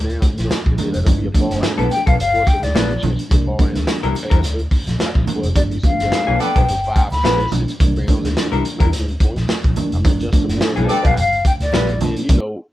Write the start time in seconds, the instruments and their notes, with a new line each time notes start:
Already playing: fingered electric bass D2
0.10 closed hi-hat
0.22 kick, closed hi-hat, muted conga, high conga
0.38 fingered electric bass A#1, snare, closed hi-hat
0.50 muted fingered electric bass stroke, snare, high conga
0.66 fingered electric bass A#1, kick
0.78 reed electric piano E3 G3 A#3 D4, closed hi-hat, muted conga, high conga, low conga
0.94 fingered electric bass F1, closed hi-hat
1.06 fingered electric bass G1, reed electric piano F3 A3 B3 D4, kick, closed hi-hat, muted conga, low conga
1.35 reed electric piano F3 A3 B3 D4, kick, closed hi-hat, muted conga, high conga
1.51 fingered electric bass G1, snare, closed hi-hat
1.63 snare, muted conga
1.78 fingered electric bass B1, hollow-body jazz guitar F3 B3 D4 A4, closed hi-hat
1.91 flute G5, closed hi-hat
2.06 fingered electric bass B1, hollow-body jazz guitar F3 B3 D4 A4, flute F5, kick, closed hi-hat
2.19 fingered electric bass G1, flute F5, closed hi-hat
2.35 closed hi-hat
2.47 flute G5, kick, closed hi-hat, high conga
2.63 fingered electric bass D2, flute D5, snare, closed hi-hat
2.75 fingered electric bass A#1, hollow-body jazz guitar F3 B3 D4 B4, snare, muted conga, high conga
2.91 closed hi-hat
3.03 fingered electric bass B1, reed electric piano F3 A3 B3 D4, closed hi-hat, high conga, low conga
3.19 closed hi-hat
3.31 fingered electric bass C2, reed electric piano E3 G3 A#3 D4, kick, closed hi-hat, muted conga, low conga
3.59 reed electric piano E3 G3 A#3 D4, kick, closed hi-hat, high conga
3.75 fingered electric bass D2, snare, closed hi-hat
3.87 snare, muted conga
4.03 fingered electric bass C2, hollow-body jazz guitar G3 D4 E4 A#4, closed hi-hat
4.15 closed hi-hat, muted conga
4.30 fingered electric bass E2, hollow-body jazz guitar G3 D4 E4 A#4, kick, closed hi-hat
4.43 fingered electric bass D2, snare, closed hi-hat, muted conga
4.59 closed hi-hat
4.71 kick, open hi-hat, high conga
4.87 fingered electric bass A#1, snare, closed hi-hat
4.99 snare, high conga
5.15 fingered electric bass A#1, kick
5.27 reed electric piano E3 G3 A#3 D4, closed hi-hat, high conga, low conga
5.43 fingered electric bass F1, closed hi-hat
5.55 fingered electric bass G1, reed electric piano F3 A3 B3 D4, flute D5, kick, closed hi-hat, low conga
5.71 closed hi-hat
5.83 reed electric piano F3 A3 B3 D4, flute F5, kick, closed hi-hat, muted conga, high conga
6.00 fingered electric bass G1, snare, closed hi-hat
6.12 snare, muted conga
6.27 fingered electric bass B1, hollow-body jazz guitar F3 B3 D4 A4
6.39 horn section B3 A4 D5, flute G5, closed hi-hat, muted conga
6.56 fingered electric bass B1, hollow-body jazz guitar F3 B3 D4 A4, kick, closed hi-hat
6.68 fingered electric bass G1, closed hi-hat
6.84 closed hi-hat
6.96 flute G5, kick, closed hi-hat, muted conga, high conga
7.12 fingered electric bass D2, flute B5, snare, closed hi-hat
7.23 fingered electric bass A#1, hollow-body jazz guitar F3 B3 D4 B4, snare, muted conga, high conga
7.40 closed hi-hat
7.52 fingered electric bass B1, reed electric piano F3 A3 B3 D4, closed hi-hat, muted conga, high conga, low conga
7.68 closed hi-hat
7.80 fingered electric bass C2, reed electric piano E3 G3 A#3 D4, kick, closed hi-hat, low conga
7.96 closed hi-hat
8.08 reed electric piano E3 G3 A#3 D4, kick, closed hi-hat, muted conga, high conga
8.24 fingered electric bass D2, snare, closed hi-hat
8.37 snare
8.52 fingered electric bass C2, hollow-body jazz guitar G3 D4 E4 A#4, closed hi-hat
8.65 closed hi-hat
8.80 fingered electric bass E2, hollow-body jazz guitar G3 D4 E4 A#4, kick, closed hi-hat
8.92 fingered electric bass D2, snare, closed hi-hat, muted conga
9.08 closed hi-hat
9.20 kick, closed hi-hat, muted conga, high conga
9.36 fingered electric bass A#1, snare, closed hi-hat
9.48 snare, high conga
9.64 fingered electric bass A#1, kick, closed hi-hat
9.76 reed electric piano E3 G3 A#3 D4, closed hi-hat, muted conga, high conga, low conga
9.92 fingered electric bass F1, closed hi-hat
10.05 fingered electric bass G1, reed electric piano F3 A3 B3 D4, kick, closed hi-hat, low conga
10.21 closed hi-hat
10.33 reed electric piano F3 A3 B3 D4, kick, closed hi-hat, muted conga, high conga
10.49 fingered electric bass G1, snare, closed hi-hat
10.61 snare, muted conga
10.76 fingered electric bass B1, hollow-body jazz guitar G3 B3 F4 A4, closed hi-hat
10.88 horn section B3 A4 D5, flute G5, closed hi-hat
11.04 fingered electric bass B1, hollow-body jazz guitar G3 B3 F4 A4, flute F5, kick, closed hi-hat
11.17 fingered electric bass G1, flute F5, closed hi-hat, muted conga
11.32 closed hi-hat
11.45 flute G5, kick, closed hi-hat, muted conga, high conga
11.60 fingered electric bass D2, flute D5, snare, closed hi-hat
11.72 fingered electric bass A#1, hollow-body jazz guitar G3 B3 F4 B4, snare, muted conga, high conga
11.89 closed hi-hat
12.01 fingered electric bass B1, reed electric piano F3 A3 B3 D4, closed hi-hat, high conga, low conga
12.16 closed hi-hat
12.29 fingered electric bass C2, reed electric piano E3 G3 A#3 D4, kick, closed hi-hat, low conga